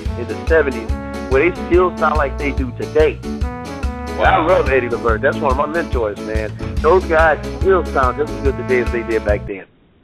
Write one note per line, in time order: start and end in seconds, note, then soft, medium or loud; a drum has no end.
0.05 0.42 F#2 loud
0.05 0.33 A3 medium
0.05 kick loud
0.05 crash medium
0.29 0.40 A3 medium
0.29 0.48 B3 medium
0.29 0.42 C#4 medium
0.29 0.41 C#4 medium
0.29 0.42 F#4 medium
0.29 0.41 F#4 medium
0.29 0.42 A4 loud
0.29 closed hi-hat medium
0.29 tambourine medium
0.47 0.84 D2 medium
0.47 0.90 A3 medium
0.47 kick loud
0.47 cross-stick loud
0.47 closed hi-hat medium
0.71 0.83 A3 medium
0.71 0.84 C#4 medium
0.71 0.83 C#4 medium
0.71 0.84 F#4 medium
0.71 0.84 F#4 loud
0.71 0.84 A4 loud
0.71 closed hi-hat loud
0.71 tambourine medium
0.89 1.25 C#2 medium
0.89 1.31 C#4 loud
0.89 0.95 F#4 soft
0.89 0.95 A4 soft
0.89 muted clean electric guitar stroke soft
0.89 kick loud
0.89 closed hi-hat medium
1.12 1.25 A3 medium
1.12 1.25 C#4 medium
1.12 1.26 F#4 medium
1.12 1.26 A4 loud
1.12 closed hi-hat medium
1.12 tambourine medium
1.31 1.52 B1 medium
1.31 1.57 C#4 loud
1.31 muted clean electric guitar stroke soft
1.31 kick loud
1.31 cross-stick loud
1.31 closed hi-hat medium
1.55 1.71 C#2 medium
1.55 1.67 A3 medium
1.55 1.75 B3 loud
1.55 1.68 C#4 medium
1.55 1.68 F#4 medium
1.55 1.68 A4 loud
1.55 closed hi-hat medium
1.55 tambourine medium
1.74 2.10 D2 loud
1.74 3.00 A3 medium
1.74 kick loud
1.74 closed hi-hat medium
1.97 2.09 A3 medium
1.97 2.09 D4 loud
1.97 2.09 D4 medium
1.97 2.10 F#4 medium
1.97 2.10 A4 loud
1.97 closed hi-hat medium
1.97 tambourine medium
2.15 2.51 B1 medium
2.15 kick loud
2.15 cross-stick loud
2.15 closed hi-hat medium
2.38 2.51 A3 medium
2.38 2.52 D4 medium
2.38 2.51 D4 medium
2.38 2.52 F#4 medium
2.38 2.51 F#4 loud
2.38 2.52 A4 medium
2.38 closed hi-hat loud
2.38 tambourine medium
2.57 2.93 A1 loud
2.57 2.63 F#4 soft
2.57 2.63 A4 soft
2.57 muted clean electric guitar stroke soft
2.57 kick loud
2.57 closed hi-hat medium
2.80 2.92 A3 medium
2.80 2.93 D4 medium
2.80 2.92 D4 medium
2.80 2.94 F#4 medium
2.80 2.93 F#4 medium
2.80 2.94 A4 loud
2.80 closed hi-hat medium
2.80 tambourine medium
2.99 3.20 B1 medium
2.99 muted clean electric guitar stroke soft
2.99 kick loud
2.99 cross-stick loud
2.99 closed hi-hat medium
3.23 3.39 D2 medium
3.23 3.34 A3 medium
3.23 3.35 D4 medium
3.23 3.35 F#4 medium
3.23 3.36 A4 medium
3.23 closed hi-hat medium
3.23 tambourine medium
3.41 3.77 E2 loud
3.41 3.65 B3 loud
3.41 kick loud
3.41 closed hi-hat medium
3.64 3.76 G#3 medium
3.64 3.85 C#4 medium
3.64 3.76 D4 medium
3.64 3.77 D4 loud
3.64 3.77 E4 medium
3.64 3.78 E4 medium
3.64 3.78 G#4 loud
3.64 closed hi-hat medium
3.64 tambourine medium
3.83 4.19 D2 medium
3.83 4.28 B3 loud
3.83 kick medium
3.83 cross-stick loud
3.83 closed hi-hat medium
4.07 4.18 G#3 medium
4.07 4.19 D4 medium
4.07 4.20 E4 medium
4.07 4.19 E4 loud
4.07 4.20 G#4 loud
4.07 closed hi-hat loud
4.07 tambourine medium
4.25 4.61 B1 loud
4.25 4.68 D4 loud
4.25 4.31 E4 soft
4.25 4.31 G#4 soft
4.25 muted clean electric guitar stroke soft
4.25 kick loud
4.25 closed hi-hat medium
4.47 4.59 G#3 medium
4.47 4.60 D4 medium
4.47 4.61 D4 medium
4.47 4.60 E4 medium
4.47 4.62 E4 medium
4.47 4.62 G#4 medium
4.47 closed hi-hat medium
4.47 tambourine medium
4.66 4.88 G#1 loud
4.66 4.94 C#4 loud
4.66 muted clean electric guitar stroke soft
4.66 kick loud
4.66 cross-stick loud
4.66 closed hi-hat medium
4.90 5.07 G#1 medium
4.90 5.01 G#3 medium
4.90 5.10 B3 medium
4.90 5.02 D4 loud
4.90 5.04 D4 medium
4.90 5.02 E4 medium
4.90 5.04 E4 medium
4.90 5.04 G#4 loud
4.90 open hi-hat soft
4.90 tambourine medium
5.08 5.45 A1 loud
5.08 6.32 A3 medium
5.08 kick loud
5.08 closed hi-hat medium
5.32 5.44 A3 medium
5.32 5.44 C#4 medium
5.32 5.45 C#4 loud
5.32 5.44 E4 medium
5.32 5.46 E4 medium
5.32 5.46 A4 loud
5.32 closed hi-hat medium
5.32 tambourine medium
5.50 5.87 C#2 medium
5.50 kick loud
5.50 cross-stick loud
5.50 closed hi-hat medium
5.74 5.86 A3 medium
5.74 5.87 C#4 medium
5.74 5.86 C#4 medium
5.74 5.88 E4 medium
5.74 5.87 E4 loud
5.74 5.88 A4 loud
5.74 closed hi-hat loud
5.74 tambourine medium
5.92 6.29 E2 loud
5.92 5.99 E4 soft
5.92 5.99 A4 soft
5.92 kick loud
5.92 closed hi-hat medium
6.16 6.28 A3 medium
6.16 6.28 C#4 medium
6.16 6.29 C#4 medium
6.16 6.30 E4 medium
6.16 6.29 E4 medium
6.16 6.30 A4 loud
6.16 closed hi-hat medium
6.16 tambourine medium
6.35 6.56 A1 medium
6.35 muted clean electric guitar stroke soft
6.35 kick loud
6.35 snare medium
6.49 mid tom medium
6.59 6.75 B1 medium
6.59 6.70 A3 medium
6.59 6.71 C#4 medium
6.59 6.71 E4 medium
6.59 6.72 A4 medium
6.59 tambourine medium
6.63 floor tom loud
6.76 7.13 C#2 loud
6.76 kick loud
6.76 crash loud
7.01 7.12 G#3 medium
7.01 7.13 C#4 medium
7.01 7.12 C#4 medium
7.01 7.14 E4 medium
7.01 7.13 E4 medium
7.01 7.14 G#4 loud
7.01 closed hi-hat medium
7.01 tambourine medium
7.19 7.55 B1 medium
7.19 7.53 G#3 medium
7.19 kick loud
7.19 cross-stick loud
7.19 closed hi-hat medium
7.43 7.54 G#3 loud
7.43 7.55 C#4 medium
7.43 7.54 C#4 loud
7.43 7.55 E4 medium
7.43 7.55 E4 loud
7.43 7.56 G#4 loud
7.43 closed hi-hat loud
7.43 tambourine medium
7.52 7.60 B3 medium
7.59 7.97 C#2 loud
7.59 7.91 C#4 loud
7.59 7.66 E4 soft
7.59 7.66 G#4 soft
7.59 muted clean electric guitar stroke soft
7.59 kick loud
7.59 closed hi-hat medium
7.85 7.96 G#3 medium
7.85 7.97 C#4 medium
7.85 7.97 E4 medium
7.85 7.97 G#4 loud
7.85 closed hi-hat medium
7.85 tambourine medium
7.92 7.99 C#4 medium
8.00 8.24 B3 loud
8.00 muted clean electric guitar stroke soft
8.00 kick loud
8.00 cross-stick loud
8.00 closed hi-hat medium
8.04 8.24 A1 medium
8.24 8.38 G#3 medium
8.24 9.48 A3 loud
8.24 8.39 C#4 medium
8.24 8.38 C#4 loud
8.24 8.39 E4 medium
8.24 8.39 G#4 medium
8.24 closed hi-hat medium
8.24 tambourine medium
8.28 8.43 G#1 medium
8.45 8.81 A1 loud
8.45 kick loud
8.45 closed hi-hat medium
8.68 8.80 A3 medium
8.68 8.81 C#4 loud
8.68 8.80 C#4 medium
8.68 8.81 E4 medium
8.68 8.82 A4 loud
8.68 closed hi-hat medium
8.68 tambourine medium
8.87 9.23 C#2 medium
8.87 kick loud
8.87 cross-stick loud
8.87 closed hi-hat medium
9.10 9.22 A3 medium
9.10 9.23 C#4 medium
9.10 9.23 E4 medium
9.10 9.23 E4 loud
9.10 9.23 A4 medium
9.10 closed hi-hat loud
9.10 tambourine medium
9.29 9.48 B1 loud
9.29 9.34 E4 soft
9.29 9.34 A4 soft
9.29 muted clean electric guitar stroke soft
9.29 kick loud
9.29 closed hi-hat medium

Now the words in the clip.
in the '70s where they still sound like they do today. Well, I love Eddie Levert. That's one of my mentors, man. Those guys still sound just as good today as they did back then.